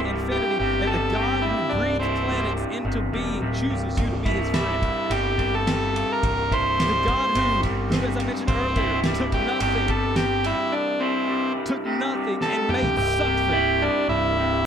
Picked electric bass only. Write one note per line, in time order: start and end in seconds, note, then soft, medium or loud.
0.00 0.39 C1 medium
0.60 1.52 G1 medium
1.73 2.64 C1 medium
2.85 3.08 G1 medium
3.13 3.39 E1 medium
3.41 3.67 D1 medium
3.70 3.95 C1 medium
3.98 4.89 C1 medium
5.10 6.02 G1 medium
6.23 7.14 C1 medium
7.35 8.27 G1 medium
8.48 9.39 C1 medium
9.61 10.52 G1 medium
12.97 13.88 C1 medium
14.09 14.65 C1 medium